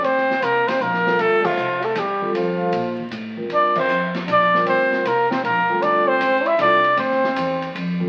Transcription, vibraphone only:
X:1
M:3/4
L:1/8
Q:"Swing" 1/4=156
K:Dm
V:1 name="Vibraphone"
z4 z [G,CFA]- | [G,CFA]2 z3 [G,CFA]- | [G,CFA]2 z3 [G,CFB]- | [G,CFB]2 z3 [G,CFB]- |
[G,CFB]2 z3 [G,CFA]- | [G,CFA]2 z2 [G,CFA] z | z4 z [G,CFA] |]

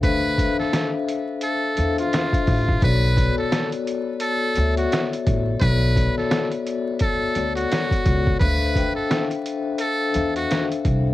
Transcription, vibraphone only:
X:1
M:4/4
L:1/16
Q:"Swing 16ths" 1/4=86
K:Dlyd
V:1 name="Vibraphone"
[DA=ce=f]2 [DAcef]4- [DAcef] z3 [DAcef]4 z2 | [B,FAcd]2 [B,FAcd]4- [B,FAcd] z3 [B,FAce]4 z2 | [B,FAcd]2 [B,FAcd]4- [B,FAcd] z3 [B,FAcd]4 z2 | [DA=ce=f]2 [DAce=g]4- [DAceg] z3 [DAcef]4 z2 |]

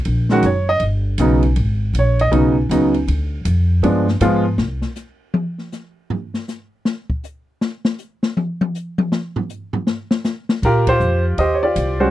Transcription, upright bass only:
X:1
M:4/4
L:1/8
Q:"Swing" 1/4=159
K:Ablyd
V:1 name="Upright bass" clef=bass
B,,,2 _G,,,2 =G,,,2 =B,,,2 | A,,,2 B,,,2 _C,,2 _D,,2 | D,,2 F,,2 G,,2 A,,2 | C,, z6 z |
z8 | z8 | z8 | B,,2 F,,2 E,,2 C,,2 |]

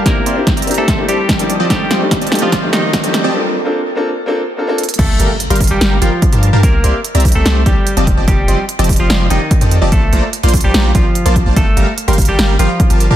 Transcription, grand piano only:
X:1
M:4/4
L:1/16
Q:1/4=146
K:Gm
V:1 name="Grand piano"
[B,CD=EG]2 z [B,CDEG] z2 [B,CDEG] z2 [B,CDEG] z3 [B,CDEG] z2 | [A,CDEG]2 z [A,CDEG] z2 [A,CDEG] z2 [A,CDEG] z3 [A,CDEG] z2 | [B,CDFA]2 z [B,CDFA] z2 [B,CDFA] z2 [B,CDFA] z2 [B,CDFA] [B,CDFA] z2 | z16 |
z16 | z16 | z16 | z16 |]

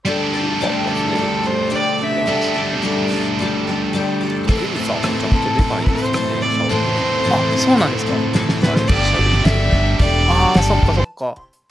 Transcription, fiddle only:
X:1
M:4/4
L:1/16
Q:1/4=108
K:Ador
V:1 name="Fiddle"
z6 A4 c2 d3/2 d/2 e2- | e2 z12 z2 | z6 A4 c4 d2 | c12 z2 B c |
d4 e4 d4 A3 c |]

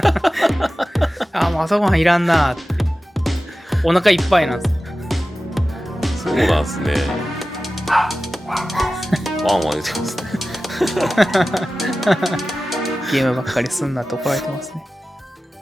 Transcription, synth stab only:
X:1
M:4/4
L:1/16
Q:"Swing 16ths" 1/4=130
K:Ebm
V:1 name="Synth stab"
z16 | z16 | z6 [B,EGB] z8 z | z6 [B,EGB] z6 [B,EGB] z2 |
z6 [B,EGB] z8 z | z6 [B,EGB] z8 z | z6 [B,EGB] z6 z [B,EGB] z | z16 |]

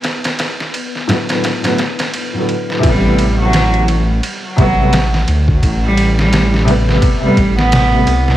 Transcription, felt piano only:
X:1
M:4/4
L:1/16
Q:"Swing 16ths" 1/4=86
K:Ador
V:1 name="Felt piano" clef=bass
z6 [A,,D,F,A,B,]3 [A,,D,F,A,B,] z3 [A,,D,F,A,B,]3 | [C,E,A,B,]6 z4 [C,G,A,B,] [C,G,A,B,] z4 | z6 [C,G,A,B,]3 [C,G,A,B,] z3 [C,G,A,B,]3 |]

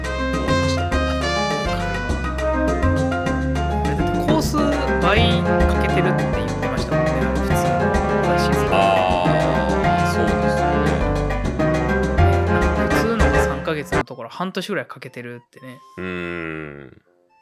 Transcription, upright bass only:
X:1
M:4/4
L:1/8
Q:1/4=205
K:Cm
V:1 name="Upright bass" clef=bass
C,,3 F,,3 D,,2- | D,,3 G,,,3 C,,2- | C,,3 F,,3 D,,2- | D,,3 G,,,3 C,,2- |
C,,3 F,,3 D,,2- | D,,3 G,,,3 C,,2- | C,,3 F,,3 D,,2- | D,,3 G,,,3 C,,2- |
C,,3 F,,3 D,,2- | D,,3 G,,,3 C,,2- | C,,3 F,,3 D,,2 | D,, z D,, D,, z3 G,,, |]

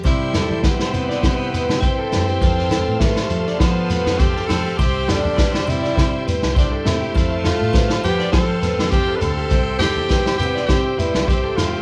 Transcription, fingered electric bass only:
X:1
M:4/4
L:1/16
Q:"Swing 16ths" 1/4=102
K:C
V:1 name="Fingered electric bass" clef=bass
C,3 E,3 C,2 C,3 C,3 ^F,,2 | F,,3 A,,3 F,2 F,3 F,,3 F,2 | C,,3 E,,3 C,2 C,3 C,,3 C,2 | F,,3 A,,3 F,2 F,3 F,,3 D,,2 |
C,,3 E,,3 C,2 C,3 C,,3 E,,2 |]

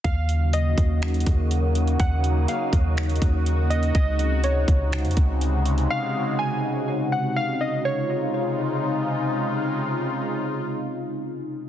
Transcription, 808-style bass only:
X:1
M:4/4
L:1/16
Q:1/4=123
K:Db
V:1 name="808-style bass" clef=bass
E,,6 E,,4 E,,6 | E,,4 z2 E,,4 E,,6 | D,,6 D,,3 F,, D,,6 | z16 |
z16 | z16 |]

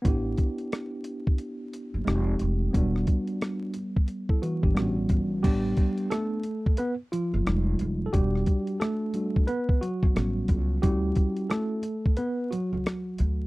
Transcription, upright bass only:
X:1
M:4/4
L:1/16
Q:"Swing 16ths" 1/4=89
K:Amix
V:1 name="Upright bass" clef=bass
A,,,2 z8 z F,,, =F,,,2 F,,,2 | E,,,2 z8 z G,,, A,,,2 G,,,2 | A,,,2 z8 z F,,, =F,,,2 F,,,2 | E,,,2 z8 z G,,, A,,,2 C,,2 |
D,,2 z8 z C,, z2 D,,2 |]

